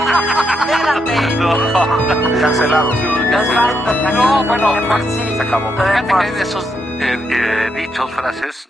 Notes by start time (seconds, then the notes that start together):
Already playing: E2 B2 E4 G#4 B4 E5 G#5 F#6
0.01 B5
0.13 G#5 G#6
0.24 B5
0.36 G#5
0.48 B5
0.58 E4 G#5
0.71 E5
0.83 G#4
0.95 E4
1.06 A1 C#4 E6
1.18 E2
1.29 E4 G#6
1.42 A4
1.52 A4 C#5 F#6
1.65 E5
1.76 A5 E6
1.89 C#6
1.98 B1 D#6
2.11 F#2
2.22 B3 F#6
2.34 F#4
2.45 B4 G#6
2.57 F#4
2.69 F#5 F#6
2.80 B5
2.93 B1 F#4 D#6
3.04 F#2
3.16 A3 A6
3.28 F#4
3.40 B4 G#6
3.51 A4
3.63 F#5 F#6
3.75 B5
3.87 C#2 E4 E6
3.99 G#2
4.11 G#3 G#6
4.24 E4
4.35 E5 F#6
4.47 G#4
4.58 E5 D#6
4.70 E6
4.82 A1 C#6
4.94 E2
5.05 A3 E6
5.18 E4
5.30 G#4 E5 D#6
5.42 A4
5.53 E5 C#6
5.66 E6
5.77 B1 F#4 B5
5.90 F#2
6.01 A3 A5
6.13 D#4
6.24 A4 B4 C#6
6.37 A4
6.49 D#5 D#6
6.63 B5
6.74 E2 G#4 D#6
6.87 B2
6.99 G#3
7.11 E4
7.23 E4 B4 E6
7.36 G#4
7.49 A4 E5
7.62 B5
7.74 G#4 E5
7.87 B5
7.99 F#4 E5
8.12 B5
8.24 E4 E5
8.37 G#4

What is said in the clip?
Espérate. No, Cancelados. no, cancelado. Bueno, fue- sí. Se acabó. De Fíjate que hay de esos eh, eh, dichos, frases,